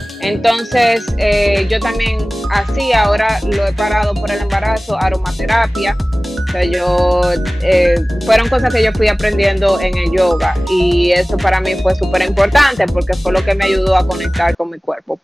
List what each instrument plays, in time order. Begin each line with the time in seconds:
Already playing: ambient pad C#4 G#4 A#4 F#5, string machine D#5
0.09 synth arpeggio sound C#4, closed hi-hat, tambourine
0.22 synth stab G#2 F#3 A#3 C#4 D#4, synth arpeggio sound A#4, closed hi-hat, tambourine, high conga
0.34 synth stab G#2 F#3 A#3 C#4 D#4, low conga
0.47 synth arpeggio sound F#4, closed hi-hat, tambourine
0.58 synth arpeggio sound G#4, synth bell G#6, closed hi-hat, tambourine
0.71 synth stab G#2 F#3 A#3 C#4 D#4, synth arpeggio sound D#4, synth bell G#6, closed hi-hat, tambourine, low conga
0.83 synth bell F#6, high conga
0.96 synth arpeggio sound F#4, synth bell F#6, closed hi-hat, tambourine
1.07 analog synth bass D#1, synth stab G#3 A#3 C#4 F4, kick, closed hi-hat
1.21 closed hi-hat
1.32 open hi-hat, high conga
1.45 analog synth bass C#2, synth stab G#3 A#3 C#4 F4, closed hi-hat
1.57 kick, clap, closed hi-hat
1.70 closed hi-hat, high conga
1.81 synth stab G#3 A#3 C#4 F4, synth bell C#6, open hi-hat
1.95 analog synth bass D#1, closed hi-hat
2.06 kick, closed hi-hat
2.19 analog synth bass G#1, synth stab G#3 A#3 C#4 F4, closed hi-hat, high conga
2.30 synth stab G#3 A#3 C#4 F4, cross-stick, open hi-hat
2.44 analog synth bass A#1, synth bell D#6, closed hi-hat
2.55 synth bell D#6, kick, clap, closed hi-hat, high conga
2.68 synth stab G#3 A#3 C#4 F4, cross-stick, closed hi-hat, low conga
2.80 synth bell A#5, open hi-hat
2.93 analog synth bass A#1, synth bell F5, high conga
3.04 analog synth bass A#1, synth stab G#3 C4 D#4 F4, kick, closed hi-hat
3.18 closed hi-hat
3.29 open hi-hat, high conga
3.42 analog synth bass G#1, synth stab G#3 C4 D#4 F4, closed hi-hat
3.54 kick, clap, closed hi-hat
3.67 closed hi-hat, high conga
3.78 synth stab G#3 C4 D#4 F4, synth bell D#5, cross-stick, clap, open hi-hat
3.91 analog synth bass A#1, synth bell D#5, closed hi-hat
4.03 kick, closed hi-hat
4.16 synth stab G#3 C4 D#4 F4, synth bell F5, closed hi-hat, high conga
4.27 synth stab G#3 C4 D#4 F4, open hi-hat
4.41 analog synth bass A#1, cross-stick, closed hi-hat
4.52 kick, clap, closed hi-hat, high conga
4.65 synth stab G#3 C4 D#4 F4, closed hi-hat, low conga
4.77 open hi-hat
4.89 closed hi-hat, high conga
5.01 analog synth bass F#1, synth stab G#3 B3 C#4 E4, kick, closed hi-hat
5.14 closed hi-hat
5.26 open hi-hat, high conga
5.39 analog synth bass E1, synth stab G#3 B3 C#4 E4, closed hi-hat
5.50 kick, clap, closed hi-hat
5.63 closed hi-hat, high conga
5.75 synth stab G#3 B3 C#4 E4, synth bell E6, open hi-hat
5.88 analog synth bass F#1, closed hi-hat
6.00 kick, closed hi-hat
6.12 analog synth bass B1, synth stab G#3 B3 C#4 E4, closed hi-hat, high conga
6.24 synth stab G#3 B3 C#4 E4, cross-stick, open hi-hat
6.37 analog synth bass C#2, synth bell F#6, closed hi-hat
6.49 synth bell F#6, kick, clap, closed hi-hat, high conga
6.62 synth stab G#3 B3 C#4 E4, cross-stick, closed hi-hat, low conga
6.73 synth bell G#6, open hi-hat
6.87 analog synth bass G#1, high conga
6.98 analog synth bass G#1, synth stab F#3 A#3 C#4 D#4, kick, closed hi-hat
7.11 closed hi-hat
7.23 synth bell F#6, open hi-hat, high conga
7.35 analog synth bass F#1, synth stab F#3 A#3 C#4 D#4, synth bell F#6, closed hi-hat
7.47 kick, clap, closed hi-hat
7.60 closed hi-hat, high conga
7.72 synth stab F#3 A#3 C#4 D#4, kick, cross-stick, clap, open hi-hat
7.85 analog synth bass G#1, synth bell G#6, closed hi-hat
7.96 kick, closed hi-hat
8.09 synth stab F#3 A#3 C#4 D#4, closed hi-hat, high conga
8.21 synth stab F#3 A#3 C#4 D#4, open hi-hat
8.34 analog synth bass G#1, cross-stick
8.45 synth bell G#6, kick, clap, closed hi-hat, high conga
8.58 analog synth bass G#2, synth stab F#3 A#3 C#4 D#4, synth bell G#6, closed hi-hat, low conga
8.70 analog synth bass D#2, synth bell F#6, open hi-hat
8.82 analog synth bass F#1, synth bell F#6, closed hi-hat, high conga
8.94 analog synth bass D#1, synth stab G#3 A#3 C#4 F4, kick, closed hi-hat
9.08 closed hi-hat
9.19 open hi-hat, high conga
9.32 analog synth bass C#2, synth stab G#3 A#3 C#4 F4, closed hi-hat
9.44 kick, clap, closed hi-hat
9.57 closed hi-hat, high conga
9.68 synth stab G#3 A#3 C#4 F4, synth bell C#6, open hi-hat
9.82 analog synth bass D#1, closed hi-hat
9.93 kick, closed hi-hat
10.06 analog synth bass G#1, synth stab G#3 A#3 C#4 F4, closed hi-hat, high conga
10.17 synth stab G#3 A#3 C#4 F4, cross-stick, open hi-hat
10.31 analog synth bass A#1, synth bell D#6, closed hi-hat
10.42 synth bell D#6, kick, clap, closed hi-hat, high conga
10.55 synth stab G#3 A#3 C#4 F4, cross-stick, closed hi-hat, low conga
10.67 synth bell A#5, open hi-hat
10.80 analog synth bass A#1, synth bell F5, high conga
10.91 analog synth bass A#1, synth stab G#3 C4 D#4 F4, kick, closed hi-hat
11.05 closed hi-hat
11.16 open hi-hat, high conga
11.29 analog synth bass G#1, synth stab G#3 C4 D#4 F4, closed hi-hat
11.41 kick, clap, closed hi-hat
11.54 closed hi-hat, high conga
11.65 synth stab G#3 C4 D#4 F4, synth bell D#5, cross-stick, clap, open hi-hat
11.78 analog synth bass A#1, synth bell D#5, closed hi-hat
11.90 kick, closed hi-hat
12.03 synth stab G#3 C4 D#4 F4, synth bell F5, closed hi-hat, high conga
12.14 synth stab G#3 C4 D#4 F4, open hi-hat
12.27 analog synth bass A#1, cross-stick, closed hi-hat
12.39 kick, clap, closed hi-hat, high conga
12.52 synth stab G#3 C4 D#4 F4, closed hi-hat, low conga
12.63 open hi-hat
12.77 closed hi-hat, high conga
12.88 analog synth bass F#1, synth stab G#3 B3 C#4 E4, kick, closed hi-hat
13.01 closed hi-hat
13.12 open hi-hat, high conga
13.26 analog synth bass E1, synth stab G#3 B3 C#4 E4, closed hi-hat
13.37 kick, clap, closed hi-hat
13.51 closed hi-hat, high conga
13.62 synth stab G#3 B3 C#4 E4, synth bell E6, open hi-hat
13.75 analog synth bass F#1, closed hi-hat
13.87 kick, closed hi-hat
13.99 analog synth bass B1, synth stab G#3 B3 C#4 E4, closed hi-hat, high conga
14.11 synth stab G#3 B3 C#4 E4, cross-stick, open hi-hat
14.24 analog synth bass C#2, synth bell F#6, closed hi-hat
14.36 synth bell F#6, kick, clap, closed hi-hat, high conga
14.48 synth stab G#3 B3 C#4 E4, cross-stick, closed hi-hat, low conga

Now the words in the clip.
Entonces, eh, yo también así, ahora lo he parado por el embarazo, aromaterapia. O sea, yo, fueron cosas que yo fui aprendiendo en el yoga y eso para mí fue súper importante porque fue lo que me ayudó a conectar con mi cuerpo.